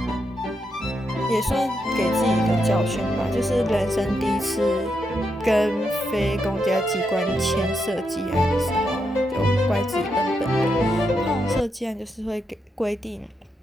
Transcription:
0.07 viola section G3 D4, violin section G4 B5
0.36 violin section A5
0.44 viola section G3 D4, violin section G4 G5
0.62 violin section B5
0.73 violin section D6
0.80 double bass section C2, cello section C3, violin section E6
1.09 violin section C6
1.15 viola section G3 C4, violin section E4 C5 B5
1.44 violin section A5
1.50 viola section G3 C4, violin section E4 C5 G5
1.68 violin section B5
1.78 violin section A5
1.85 double bass section A1, cello section A2, viola section A3 C4, violin section E4 C5 C6
2.12 violin section A5
2.21 violin section G5
2.48 violin section F5
2.56 viola section A3 C4, violin section E4 C5 E5
2.75 violin section F4 C5
2.94 double bass section G1, cello section G2, viola section D3 C4, violin section G4 C5 E5
3.30 viola section G3, violin section G4 C5 D5
3.49 violin section F4
3.59 viola section E3, violin section G4
3.67 double bass section G1, cello section G2, viola section D3, violin section G4 A4 B4
3.85 violin section G4
3.96 viola section C3
4.04 double bass section C2, cello section C2, viola section C4, violin section G4
4.22 violin section A4
4.40 viola section E4, violin section G4 E5
4.59 violin section C5
4.76 violin section E5
4.86 violin section B4
5.03 violin section A4
5.12 double bass section D2, cello section D2, violin section B4
5.22 violin section G4
5.40 violin section A4
5.49 viola section D4, violin section B4 F5
5.67 violin section B4
5.76 violin section C5
5.83 violin section D5 F5
6.02 violin section C5
6.19 cello section C2, double bass section C2, viola section E4, violin section C5
6.38 violin section D5
6.56 viola section A4, violin section C5 E5
6.74 violin section F5
6.92 violin section E5
7.02 violin section E5
7.19 violin section D5
7.27 double bass section E1, cello section E2, viola section G4, violin section E5
7.38 violin section C5
7.55 violin section D5
7.63 violin section E5 G5
7.97 viola section E4, violin section G5
8.33 double bass section F1, cello section F2, viola section D4, violin section A4
8.52 violin section B4
8.68 viola section C4, violin section A4 F5
8.86 violin section D5
9.04 violin section F5
9.15 violin section C5
9.32 violin section B4
9.39 double bass section G1, cello section G2, viola section B3, violin section B4
9.57 violin section C5
9.74 violin section B4 F5
9.93 violin section F4
10.03 violin section G4
10.09 viola section D4, violin section A4 F5
10.27 violin section G4
10.45 double bass section C2, cello section C3, viola section E4, violin section G4 E5
10.62 violin section B4
10.80 double bass section A1, cello section A2, viola section F4, violin section A4 F5
10.98 violin section D5
11.08 violin section C5
11.16 double bass section G1, cello section G2, viola section D4, violin section B4 F5
11.25 violin section A4
11.44 violin section B4
11.53 double bass section C2, cello section C3, viola section E4, violin section C5 E5

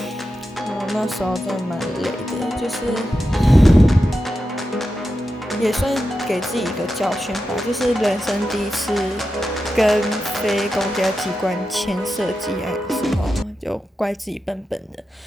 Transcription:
Already playing: string section B2 G#3 D#4, ambient pad B3 G#4 D#5 B5, riser
0.11 closed hi-hat
0.20 clap, closed hi-hat
0.34 closed hi-hat
0.43 open hi-hat
0.57 wobble bass G#1, synth bell G#5, clap, closed hi-hat
0.66 synth bell G#5, closed hi-hat
0.80 wobble bass G#1, closed hi-hat
0.89 clap, open hi-hat
1.03 synth stab G#3 D#4 B4, closed hi-hat
1.13 clap, closed hi-hat
1.36 open hi-hat
1.49 wobble bass G#1, synth stab G#3 D#4 B4, closed hi-hat
1.59 closed hi-hat
1.73 closed hi-hat
1.82 wobble bass A1, synth stab G#3 D#4 B4, clap, open hi-hat
1.96 closed hi-hat
2.05 wobble bass G#1, clap, closed hi-hat
2.19 closed hi-hat
2.28 wobble bass F#1, open hi-hat
2.42 synth bell F#5, closed hi-hat
2.51 wobble bass G#1, synth bell F#5, closed hi-hat
2.65 closed hi-hat
2.74 clap, open hi-hat
2.88 synth stab G#3 D#4 B4, closed hi-hat
2.97 wobble bass G#1, clap, closed hi-hat
3.20 open hi-hat
3.34 wobble bass G#1, synth stab G#3 D#4 B4, synth bell G#5, clap, closed hi-hat
3.43 synth bell G#5, closed hi-hat
3.57 closed hi-hat
3.66 synth stab G#3 D#4 B4, clap, open hi-hat
3.80 closed hi-hat
3.89 clap, closed hi-hat
4.03 closed hi-hat
4.12 synth bell F#5, open hi-hat
4.26 wobble bass G#1, synth bell F#5, clap, closed hi-hat
4.36 synth bell F#5, closed hi-hat
4.49 wobble bass G#1, closed hi-hat
4.59 clap, open hi-hat
4.73 wobble bass B1, synth stab G#3 D#4 B4, closed hi-hat
4.82 clap, closed hi-hat
5.05 wobble bass G#1, open hi-hat
5.19 closed hi-hat
5.28 closed hi-hat
5.42 wobble bass G#1, closed hi-hat
5.51 synth stab G#3 D#4 B4, clap, open hi-hat
5.65 wobble bass G#1, closed hi-hat
5.74 wobble bass G#1, string section C#4, clap, closed hi-hat, shaker
5.88 closed hi-hat, shaker
5.97 wobble bass F#1, clap, open hi-hat, shaker
6.11 synth bell F#5, closed hi-hat, shaker
6.20 wobble bass G#1, synth bell F#5, clap, closed hi-hat, shaker
6.34 closed hi-hat, shaker
6.43 clap, open hi-hat, shaker
6.57 synth stab G#3 D#4 B4, closed hi-hat, shaker
6.66 wobble bass G#1, clap, closed hi-hat, shaker
6.81 shaker
6.90 clap, open hi-hat, shaker
7.03 wobble bass G#1, synth bell F#5, closed hi-hat, shaker
7.13 synth bell F#5, clap, closed hi-hat, shaker
7.27 closed hi-hat, shaker
7.36 clap, open hi-hat, shaker
7.45 ambient pad C#5
7.49 synth stab G#3 D#4 B4, closed hi-hat, shaker
7.59 clap, closed hi-hat, shaker
7.73 closed hi-hat, shaker
7.82 clap, open hi-hat, shaker
7.96 wobble bass G#1, synth bell F#5, closed hi-hat, shaker
8.05 synth bell F#5, clap, closed hi-hat, shaker
8.19 wobble bass G#1, closed hi-hat, shaker
8.28 clap, open hi-hat, shaker
8.42 synth stab G#3 D#4 B4, closed hi-hat, shaker
8.51 clap, closed hi-hat, shaker
8.65 shaker
8.74 clap, open hi-hat, shaker
8.88 wobble bass G#1, synth bell F#5, closed hi-hat, shaker
8.97 synth bell F#5, clap, closed hi-hat, shaker
9.11 closed hi-hat, shaker
9.20 wobble bass A1, clap, open hi-hat, shaker
9.34 synth stab G#3 D#4 B4, closed hi-hat, shaker
9.43 wobble bass G#1, synth stab G#3 D#4 B4, clap, closed hi-hat, shaker
9.57 clap, closed hi-hat, shaker
9.66 wobble bass F#1, clap, open hi-hat, shaker
9.80 synth bell F#5, clap, closed hi-hat, shaker
9.89 wobble bass G#1, synth stab G#3 D#4 B4, clap, closed hi-hat, shaker
10.04 clap, closed hi-hat, shaker
10.13 clap, open hi-hat, shaker
10.26 synth bell F#5, clap, closed hi-hat, shaker
10.36 wobble bass G#1, synth stab G#3 D#4 B4, clap, closed hi-hat, shaker
10.49 clap, shaker
10.59 clap, open hi-hat, shaker
10.73 wobble bass G#1, synth bell F#5, clap, closed hi-hat, shaker
10.82 synth stab G#3 D#4 B4, clap, closed hi-hat, shaker
10.96 clap, closed hi-hat, shaker
11.05 clap, open hi-hat, shaker
11.19 synth bell F#5, clap, closed hi-hat, shaker
11.28 synth stab G#3 D#4 B4, noise sweep
11.51 synth stab G#3 D#4 B4
11.74 synth stab G#3 D#4 B4
11.97 synth stab G#3 D#4 B4
12.20 synth stab G#3 D#4 B4
12.43 synth stab G#3 D#4 B4
12.66 synth stab G#3 D#4 B4
12.90 synth stab G#3 D#4 B4, snare
13.03 snare
13.13 wobble bass G#1, string section B2 G#3 D#4, kick, closed hi-hat, crash, impact, shaker
13.26 snare, closed hi-hat
13.36 open hi-hat, shaker

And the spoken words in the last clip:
然后那时候真的蛮累的，就是也算给自己一个教训吧，就是人生第一次。跟非公家机关签设计案的时候，就怪自己笨笨的。